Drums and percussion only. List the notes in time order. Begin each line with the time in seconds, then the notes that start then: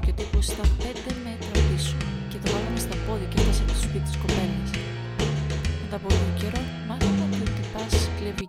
0.03 kick
0.18 snare
0.33 kick
0.48 snare
0.64 kick, hi-hat pedal
0.79 snare
0.94 snare
1.09 ride
1.40 snare
1.55 snare, hi-hat pedal, ride
1.86 ride
2.01 ride
2.46 snare, hi-hat pedal, ride
2.77 ride
2.92 ride
3.37 snare, hi-hat pedal, ride
3.53 snare
3.68 snare, ride
3.83 ride
4.14 ride
4.29 snare, hi-hat pedal, ride
4.74 ride
5.19 snare, hi-hat pedal, ride
5.35 snare
5.50 snare, ride
5.64 ride
6.10 snare, hi-hat pedal, ride
6.41 ride
6.55 ride
7.01 snare, hi-hat pedal, ride
7.16 snare
7.31 snare
7.46 ride
7.62 snare
7.77 snare
7.92 snare, hi-hat pedal, ride